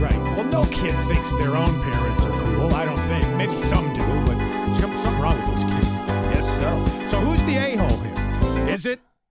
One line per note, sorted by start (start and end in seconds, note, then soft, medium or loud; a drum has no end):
0.00 0.10 G3 soft
0.00 0.10 D4 medium
0.09 0.32 C2 loud
0.09 2.14 E3 medium
0.09 2.14 B3 medium
0.09 2.15 C4 medium
0.09 2.15 D4 medium
0.09 2.15 G4 medium
0.09 3.96 B4 medium
0.09 2.93 B4 medium
0.09 3.96 E5 medium
0.09 8.38 B5 medium
0.09 2.93 B5 medium
0.09 3.96 D6 loud
0.09 muted clean electric guitar stroke soft
0.09 kick loud
0.09 closed hi-hat medium
0.09 tambourine soft
0.25 0.36 G3 medium
0.25 0.36 D4 medium
0.25 0.37 E4 medium
0.25 0.37 B4 medium
0.37 0.49 G3 medium
0.37 0.50 D4 medium
0.37 0.50 E4 medium
0.37 0.50 B4 medium
0.37 open hi-hat medium
0.37 tambourine soft
0.51 0.61 C3 medium
0.51 closed hi-hat soft
0.62 muted clean electric guitar stroke soft
0.62 kick loud
0.62 snare loud
0.62 clap medium
0.62 closed hi-hat medium
0.62 tambourine medium
0.77 0.88 G3 medium
0.77 0.88 D4 soft
0.77 0.88 E4 medium
0.77 0.87 B4 soft
0.88 1.11 C2 medium
0.88 1.05 G3 loud
0.88 1.04 D4 medium
0.88 1.03 E4 loud
0.88 1.02 B4 loud
0.88 open hi-hat medium
0.88 tambourine medium
1.03 muted clean electric guitar stroke soft
1.03 closed hi-hat soft
1.14 1.31 G3 medium
1.14 1.29 D4 medium
1.14 1.29 E4 medium
1.14 1.28 B4 medium
1.14 kick loud
1.14 closed hi-hat medium
1.14 tambourine soft
1.29 1.39 C2 medium
1.29 muted clean electric guitar stroke soft
1.41 1.63 C3 medium
1.41 muted clean electric guitar stroke soft
1.41 open hi-hat medium
1.41 tambourine medium
1.55 1.66 G3 soft
1.55 1.66 D4 medium
1.55 1.66 E4 soft
1.55 1.65 B4 medium
1.55 closed hi-hat soft
1.66 1.79 C3 loud
1.66 muted clean electric guitar stroke soft
1.66 kick loud
1.66 snare medium
1.66 clap medium
1.66 closed hi-hat medium
1.66 tambourine medium
1.82 muted clean electric guitar stroke soft
1.93 2.07 C2 medium
1.93 2.08 G3 medium
1.93 2.08 D4 medium
1.93 2.07 E4 medium
1.93 2.07 B4 medium
1.93 open hi-hat medium
1.93 tambourine medium
2.07 2.17 B1 medium
2.07 2.18 G3 medium
2.07 2.18 D4 medium
2.07 2.18 E4 medium
2.07 2.18 B4 medium
2.07 closed hi-hat medium
2.18 2.40 C2 loud
2.18 2.25 D#3 medium
2.18 3.46 B3 medium
2.18 3.46 C4 medium
2.18 3.47 D4 medium
2.18 3.47 A4 medium
2.18 kick loud
2.18 closed hi-hat medium
2.18 tambourine medium
2.24 3.47 E3 medium
2.33 2.43 G3 medium
2.33 2.44 D4 medium
2.33 2.45 E4 medium
2.33 2.45 B4 medium
2.44 2.66 C2 loud
2.44 2.57 G3 medium
2.44 2.58 D4 medium
2.44 2.58 E4 medium
2.44 2.58 B4 medium
2.44 open hi-hat medium
2.59 muted clean electric guitar stroke soft
2.59 closed hi-hat soft
2.70 muted clean electric guitar stroke soft
2.70 kick loud
2.70 snare loud
2.70 clap medium
2.70 closed hi-hat medium
2.70 tambourine loud
2.84 2.95 G3 soft
2.84 2.95 D4 soft
2.84 2.95 E4 medium
2.84 2.95 B4 soft
2.96 3.18 E2 medium
2.96 3.12 G3 medium
2.96 3.11 D4 medium
2.96 3.10 E4 medium
2.96 3.98 A4 medium
2.96 3.10 B4 medium
2.96 3.98 A5 medium
2.96 open hi-hat medium
2.96 tambourine medium
3.11 muted clean electric guitar stroke soft
3.11 closed hi-hat soft
3.22 3.44 C3 loud
3.22 3.38 G3 medium
3.22 3.37 D4 loud
3.22 3.36 E4 medium
3.22 3.35 B4 medium
3.22 kick loud
3.22 closed hi-hat medium
3.37 muted clean electric guitar stroke soft
3.48 4.00 E3 medium
3.48 3.99 B3 medium
3.48 4.01 C4 soft
3.48 4.00 D4 soft
3.48 4.01 G4 medium
3.48 muted clean electric guitar stroke soft
3.48 open hi-hat medium
3.48 tambourine medium
3.62 3.73 C2 medium
3.62 3.72 G3 soft
3.62 3.73 D4 medium
3.62 3.73 E4 medium
3.62 3.72 B4 medium
3.62 closed hi-hat soft
3.73 muted clean electric guitar stroke soft
3.73 kick loud
3.73 snare medium
3.73 clap medium
3.73 closed hi-hat medium
3.73 tambourine loud
3.87 muted clean electric guitar stroke soft
3.99 4.44 G1 loud
3.99 6.04 G3 medium
3.99 8.38 G3 medium
3.99 4.14 G#3 medium
3.99 6.04 B3 medium
3.99 4.14 D4 medium
3.99 6.05 D4 medium
3.99 4.13 F4 medium
3.99 6.05 F4 medium
3.99 8.12 G#4 medium
3.99 6.05 G#4 medium
3.99 4.13 B4 medium
3.99 8.38 F5 medium
3.99 8.38 G#5 medium
3.99 8.12 G#5 loud
3.99 open hi-hat medium
3.99 tambourine medium
4.14 4.24 G#3 medium
4.14 4.25 D4 medium
4.14 4.25 F4 medium
4.14 4.25 B4 medium
4.14 closed hi-hat medium
4.25 muted clean electric guitar stroke soft
4.25 kick loud
4.25 closed hi-hat medium
4.25 tambourine medium
4.40 4.49 G#3 medium
4.40 4.50 D4 medium
4.40 4.51 F4 medium
4.40 4.51 B4 medium
4.51 4.64 G#3 medium
4.51 4.65 D4 medium
4.51 4.65 F4 medium
4.51 4.65 B4 medium
4.51 open hi-hat medium
4.51 tambourine soft
4.66 4.77 G2 loud
4.66 muted clean electric guitar stroke soft
4.66 closed hi-hat soft
4.77 muted clean electric guitar stroke soft
4.77 kick loud
4.77 snare loud
4.77 clap loud
4.77 closed hi-hat medium
4.77 tambourine medium
4.91 5.03 G#3 soft
4.91 5.03 D4 medium
4.91 5.03 F4 medium
4.91 5.02 B4 medium
5.04 5.26 G1 loud
5.04 5.20 G#3 medium
5.04 5.19 D4 medium
5.04 5.18 F4 medium
5.04 5.18 B4 loud
5.04 snare soft
5.04 open hi-hat medium
5.04 tambourine medium
5.19 muted clean electric guitar stroke soft
5.19 closed hi-hat soft
5.30 5.46 G#3 medium
5.30 5.45 D4 medium
5.30 5.44 F4 medium
5.30 5.44 B4 medium
5.30 kick loud
5.30 closed hi-hat medium
5.30 tambourine soft
5.45 5.55 G1 medium
5.45 muted clean electric guitar stroke soft
5.56 5.78 G2 loud
5.56 muted clean electric guitar stroke soft
5.56 open hi-hat medium
5.56 tambourine medium
5.71 5.81 G#3 medium
5.71 5.81 D4 medium
5.71 5.81 F4 medium
5.71 5.81 B4 medium
5.71 closed hi-hat soft
5.82 5.95 G2 loud
5.82 muted clean electric guitar stroke soft
5.82 kick medium
5.82 snare medium
5.82 clap medium
5.82 closed hi-hat medium
5.82 tambourine loud
5.97 muted clean electric guitar stroke soft
6.07 6.21 G2 medium
6.07 8.12 G3 medium
6.07 6.23 G#3 medium
6.07 8.12 B3 medium
6.07 8.12 D4 medium
6.07 6.22 D4 medium
6.07 8.13 F4 medium
6.07 6.22 F4 loud
6.07 6.21 B4 loud
6.07 8.13 B4 medium
6.07 open hi-hat medium
6.07 tambourine medium
6.22 6.33 F1 medium
6.22 6.33 G#3 medium
6.22 6.33 D4 medium
6.22 6.33 F4 medium
6.22 6.33 B4 medium
6.22 closed hi-hat medium
6.34 6.56 G1 medium
6.34 kick loud
6.34 closed hi-hat medium
6.34 tambourine medium
6.48 6.58 G#3 medium
6.48 6.59 D4 medium
6.48 6.59 F4 medium
6.48 6.60 B4 medium
6.59 6.82 G1 loud
6.59 6.72 G#3 medium
6.59 6.73 D4 medium
6.59 6.73 F4 medium
6.59 6.73 B4 medium
6.59 open hi-hat medium
6.75 muted clean electric guitar stroke soft
6.75 closed hi-hat soft
6.86 muted clean electric guitar stroke soft
6.86 kick loud
6.86 snare loud
6.86 clap medium
6.86 closed hi-hat medium
6.86 tambourine medium
7.00 7.10 G#3 soft
7.00 7.11 D4 soft
7.00 7.11 F4 medium
7.00 7.11 B4 medium
7.11 7.34 G1 medium
7.11 7.28 G#3 loud
7.11 7.26 D4 loud
7.11 7.26 F4 medium
7.11 7.25 B4 loud
7.11 open hi-hat medium
7.11 tambourine medium
7.26 muted clean electric guitar stroke soft
7.26 closed hi-hat soft
7.37 7.60 G2 loud
7.37 7.54 G#3 medium
7.37 7.52 D4 medium
7.37 7.52 F4 medium
7.37 7.51 B4 medium
7.37 kick loud
7.37 closed hi-hat medium
7.37 tambourine soft
7.64 muted clean electric guitar stroke soft
7.64 open hi-hat medium
7.64 tambourine medium
7.78 7.89 G1 loud
7.78 7.89 G#3 medium
7.78 7.89 D4 medium
7.78 7.89 F4 medium
7.78 7.89 B4 medium
7.78 closed hi-hat soft
7.89 kick loud
7.89 snare medium
7.89 clap medium
7.89 closed hi-hat medium
7.89 tambourine loud
8.05 muted clean electric guitar stroke soft
8.16 8.38 G1 medium
8.16 8.31 G#3 medium
8.16 8.30 D4 medium
8.16 8.30 F4 medium
8.16 8.29 B4 medium
8.16 open hi-hat medium
8.16 tambourine medium
8.30 8.41 G#3 medium
8.30 8.41 D4 medium
8.30 8.41 F4 medium
8.30 8.41 B4 medium
8.30 closed hi-hat soft
8.41 8.64 A1 loud
8.41 8.77 G3 medium
8.41 8.77 B3 medium
8.41 8.77 C4 medium
8.41 8.54 C4 medium
8.41 8.77 E4 medium
8.41 8.77 A4 medium
8.41 8.54 C5 loud
8.41 8.77 G5 medium
8.41 8.77 B5 medium
8.41 8.77 C6 medium
8.41 muted clean electric guitar stroke soft
8.41 kick loud
8.41 crash loud
8.41 tambourine medium
8.56 8.66 G3 medium
8.56 8.66 C4 medium
8.56 8.67 E4 medium
8.56 8.68 B4 medium
8.67 8.77 G3 medium
8.67 8.77 C4 medium
8.67 8.77 D4 medium
8.67 8.77 E4 medium
8.67 8.77 B4 medium
8.67 8.77 D5 medium
8.67 open hi-hat medium
8.67 tambourine soft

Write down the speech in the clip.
Right. Well, no kid thinks their own parents are cool. I don't think. Maybe some do, but some, something wrong with those kids. I guess so. So who's the a hole here? Is it